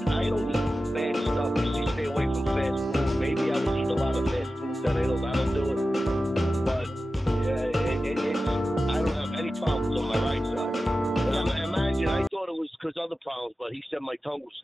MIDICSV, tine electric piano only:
0, 0, Header, 1, 2, 480
1, 0, Start_track
1, 0, Tempo, 600000
1, 54, Time_signature, 4, 2, 24, 8
1, 9819, End_track
2, 0, Start_track
2, 0, Title_t, "Tine electric piano"
2, 0, Program_c, 0, 4
2, 50, Note_on_c, 0, 58, 86
2, 51, Note_on_c, 0, 62, 87
2, 53, Note_on_c, 0, 65, 83
2, 54, Note_on_c, 0, 69, 99
2, 397, Note_off_c, 0, 58, 0
2, 398, Note_off_c, 0, 62, 0
2, 399, Note_off_c, 0, 65, 0
2, 400, Note_off_c, 0, 69, 0
2, 430, Note_on_c, 0, 58, 81
2, 433, Note_on_c, 0, 62, 75
2, 433, Note_on_c, 0, 65, 70
2, 434, Note_on_c, 0, 69, 88
2, 748, Note_off_c, 0, 58, 0
2, 749, Note_off_c, 0, 62, 0
2, 750, Note_off_c, 0, 65, 0
2, 750, Note_off_c, 0, 69, 0
2, 768, Note_on_c, 0, 58, 80
2, 769, Note_on_c, 0, 62, 71
2, 771, Note_on_c, 0, 65, 72
2, 773, Note_on_c, 0, 69, 85
2, 994, Note_off_c, 0, 58, 0
2, 995, Note_off_c, 0, 62, 0
2, 996, Note_off_c, 0, 65, 0
2, 997, Note_off_c, 0, 69, 0
2, 1009, Note_on_c, 0, 58, 92
2, 1011, Note_on_c, 0, 62, 88
2, 1012, Note_on_c, 0, 65, 86
2, 1014, Note_on_c, 0, 69, 103
2, 1357, Note_off_c, 0, 58, 0
2, 1358, Note_off_c, 0, 62, 0
2, 1359, Note_off_c, 0, 65, 0
2, 1359, Note_off_c, 0, 69, 0
2, 1388, Note_on_c, 0, 58, 77
2, 1389, Note_on_c, 0, 62, 68
2, 1392, Note_on_c, 0, 65, 73
2, 1394, Note_on_c, 0, 69, 85
2, 1491, Note_off_c, 0, 58, 0
2, 1492, Note_off_c, 0, 62, 0
2, 1493, Note_off_c, 0, 65, 0
2, 1494, Note_off_c, 0, 69, 0
2, 1731, Note_on_c, 0, 55, 91
2, 1732, Note_on_c, 0, 60, 89
2, 1735, Note_on_c, 0, 64, 89
2, 1737, Note_on_c, 0, 67, 106
2, 1956, Note_off_c, 0, 55, 0
2, 1957, Note_off_c, 0, 60, 0
2, 1958, Note_off_c, 0, 64, 0
2, 1959, Note_off_c, 0, 67, 0
2, 1969, Note_on_c, 0, 55, 92
2, 1970, Note_on_c, 0, 60, 79
2, 1973, Note_on_c, 0, 64, 81
2, 1973, Note_on_c, 0, 67, 103
2, 2317, Note_off_c, 0, 55, 0
2, 2318, Note_off_c, 0, 60, 0
2, 2319, Note_off_c, 0, 64, 0
2, 2319, Note_off_c, 0, 67, 0
2, 2350, Note_on_c, 0, 55, 79
2, 2353, Note_on_c, 0, 60, 72
2, 2353, Note_on_c, 0, 64, 73
2, 2355, Note_on_c, 0, 67, 89
2, 2668, Note_off_c, 0, 55, 0
2, 2669, Note_off_c, 0, 60, 0
2, 2669, Note_off_c, 0, 64, 0
2, 2670, Note_off_c, 0, 67, 0
2, 2693, Note_on_c, 0, 55, 76
2, 2694, Note_on_c, 0, 60, 73
2, 2696, Note_on_c, 0, 64, 69
2, 2697, Note_on_c, 0, 67, 90
2, 2917, Note_off_c, 0, 55, 0
2, 2918, Note_off_c, 0, 60, 0
2, 2918, Note_off_c, 0, 64, 0
2, 2919, Note_off_c, 0, 67, 0
2, 2930, Note_on_c, 0, 55, 96
2, 2932, Note_on_c, 0, 60, 88
2, 2934, Note_on_c, 0, 64, 87
2, 2937, Note_on_c, 0, 67, 103
2, 3277, Note_off_c, 0, 55, 0
2, 3278, Note_off_c, 0, 60, 0
2, 3279, Note_off_c, 0, 64, 0
2, 3281, Note_off_c, 0, 67, 0
2, 3308, Note_on_c, 0, 55, 77
2, 3311, Note_on_c, 0, 60, 74
2, 3312, Note_on_c, 0, 64, 74
2, 3314, Note_on_c, 0, 67, 86
2, 3412, Note_off_c, 0, 55, 0
2, 3413, Note_off_c, 0, 60, 0
2, 3413, Note_off_c, 0, 64, 0
2, 3415, Note_off_c, 0, 67, 0
2, 3889, Note_on_c, 0, 55, 94
2, 3890, Note_on_c, 0, 60, 82
2, 3891, Note_on_c, 0, 64, 82
2, 3894, Note_on_c, 0, 67, 101
2, 4237, Note_off_c, 0, 55, 0
2, 4237, Note_off_c, 0, 60, 0
2, 4238, Note_off_c, 0, 64, 0
2, 4240, Note_off_c, 0, 67, 0
2, 4271, Note_on_c, 0, 55, 80
2, 4271, Note_on_c, 0, 60, 73
2, 4273, Note_on_c, 0, 64, 72
2, 4275, Note_on_c, 0, 67, 85
2, 4588, Note_off_c, 0, 55, 0
2, 4588, Note_off_c, 0, 60, 0
2, 4590, Note_off_c, 0, 64, 0
2, 4590, Note_off_c, 0, 67, 0
2, 4610, Note_on_c, 0, 55, 77
2, 4612, Note_on_c, 0, 60, 70
2, 4614, Note_on_c, 0, 64, 72
2, 4614, Note_on_c, 0, 67, 88
2, 4836, Note_off_c, 0, 55, 0
2, 4837, Note_off_c, 0, 60, 0
2, 4837, Note_off_c, 0, 64, 0
2, 4838, Note_off_c, 0, 67, 0
2, 4850, Note_on_c, 0, 55, 97
2, 4853, Note_on_c, 0, 60, 87
2, 4853, Note_on_c, 0, 64, 87
2, 4856, Note_on_c, 0, 67, 102
2, 5198, Note_off_c, 0, 55, 0
2, 5199, Note_off_c, 0, 60, 0
2, 5199, Note_off_c, 0, 64, 0
2, 5200, Note_off_c, 0, 67, 0
2, 5229, Note_on_c, 0, 55, 75
2, 5232, Note_on_c, 0, 60, 72
2, 5233, Note_on_c, 0, 64, 70
2, 5235, Note_on_c, 0, 67, 83
2, 5332, Note_off_c, 0, 55, 0
2, 5333, Note_off_c, 0, 60, 0
2, 5334, Note_off_c, 0, 64, 0
2, 5335, Note_off_c, 0, 67, 0
2, 5810, Note_on_c, 0, 58, 92
2, 5812, Note_on_c, 0, 62, 82
2, 5814, Note_on_c, 0, 65, 85
2, 5814, Note_on_c, 0, 69, 97
2, 6157, Note_off_c, 0, 58, 0
2, 6158, Note_off_c, 0, 62, 0
2, 6159, Note_off_c, 0, 65, 0
2, 6160, Note_off_c, 0, 69, 0
2, 6191, Note_on_c, 0, 58, 80
2, 6193, Note_on_c, 0, 62, 75
2, 6194, Note_on_c, 0, 65, 72
2, 6195, Note_on_c, 0, 69, 89
2, 6508, Note_off_c, 0, 58, 0
2, 6509, Note_off_c, 0, 62, 0
2, 6510, Note_off_c, 0, 65, 0
2, 6510, Note_off_c, 0, 69, 0
2, 6531, Note_on_c, 0, 58, 74
2, 6533, Note_on_c, 0, 62, 71
2, 6535, Note_on_c, 0, 65, 70
2, 6537, Note_on_c, 0, 69, 85
2, 6756, Note_off_c, 0, 58, 0
2, 6757, Note_off_c, 0, 62, 0
2, 6758, Note_off_c, 0, 65, 0
2, 6759, Note_off_c, 0, 69, 0
2, 6772, Note_on_c, 0, 58, 96
2, 6775, Note_on_c, 0, 62, 89
2, 6776, Note_on_c, 0, 65, 85
2, 6777, Note_on_c, 0, 69, 102
2, 7118, Note_off_c, 0, 58, 0
2, 7120, Note_off_c, 0, 62, 0
2, 7120, Note_off_c, 0, 65, 0
2, 7121, Note_off_c, 0, 69, 0
2, 7152, Note_on_c, 0, 58, 78
2, 7153, Note_on_c, 0, 62, 68
2, 7154, Note_on_c, 0, 65, 71
2, 7157, Note_on_c, 0, 69, 83
2, 7253, Note_off_c, 0, 58, 0
2, 7254, Note_off_c, 0, 62, 0
2, 7255, Note_off_c, 0, 65, 0
2, 7256, Note_off_c, 0, 69, 0
2, 7730, Note_on_c, 0, 58, 87
2, 7734, Note_on_c, 0, 62, 88
2, 7734, Note_on_c, 0, 65, 86
2, 7737, Note_on_c, 0, 69, 102
2, 8078, Note_off_c, 0, 58, 0
2, 8079, Note_off_c, 0, 62, 0
2, 8080, Note_off_c, 0, 65, 0
2, 8081, Note_off_c, 0, 69, 0
2, 8113, Note_on_c, 0, 58, 82
2, 8114, Note_on_c, 0, 62, 73
2, 8116, Note_on_c, 0, 65, 74
2, 8118, Note_on_c, 0, 69, 93
2, 8429, Note_off_c, 0, 58, 0
2, 8430, Note_off_c, 0, 62, 0
2, 8431, Note_off_c, 0, 65, 0
2, 8432, Note_off_c, 0, 69, 0
2, 8452, Note_on_c, 0, 58, 78
2, 8453, Note_on_c, 0, 62, 73
2, 8455, Note_on_c, 0, 65, 72
2, 8456, Note_on_c, 0, 69, 86
2, 8676, Note_off_c, 0, 58, 0
2, 8677, Note_off_c, 0, 62, 0
2, 8678, Note_off_c, 0, 65, 0
2, 8679, Note_off_c, 0, 69, 0
2, 8691, Note_on_c, 0, 58, 95
2, 8692, Note_on_c, 0, 62, 89
2, 8694, Note_on_c, 0, 65, 89
2, 8695, Note_on_c, 0, 69, 108
2, 9038, Note_off_c, 0, 58, 0
2, 9039, Note_off_c, 0, 62, 0
2, 9039, Note_off_c, 0, 65, 0
2, 9040, Note_off_c, 0, 69, 0
2, 9069, Note_on_c, 0, 58, 75
2, 9070, Note_on_c, 0, 62, 74
2, 9071, Note_on_c, 0, 65, 71
2, 9073, Note_on_c, 0, 69, 82
2, 9172, Note_off_c, 0, 58, 0
2, 9172, Note_off_c, 0, 62, 0
2, 9173, Note_off_c, 0, 65, 0
2, 9174, Note_off_c, 0, 69, 0
2, 9409, Note_on_c, 0, 55, 95
2, 9410, Note_on_c, 0, 60, 85
2, 9412, Note_on_c, 0, 64, 84
2, 9414, Note_on_c, 0, 67, 105
2, 9635, Note_off_c, 0, 55, 0
2, 9636, Note_off_c, 0, 60, 0
2, 9637, Note_off_c, 0, 64, 0
2, 9637, Note_off_c, 0, 67, 0
2, 9649, Note_on_c, 0, 55, 94
2, 9650, Note_on_c, 0, 60, 84
2, 9652, Note_on_c, 0, 64, 84
2, 9654, Note_on_c, 0, 67, 103
2, 9819, Note_off_c, 0, 55, 0
2, 9819, Note_off_c, 0, 60, 0
2, 9819, Note_off_c, 0, 64, 0
2, 9819, Note_off_c, 0, 67, 0
2, 9819, End_track
0, 0, End_of_file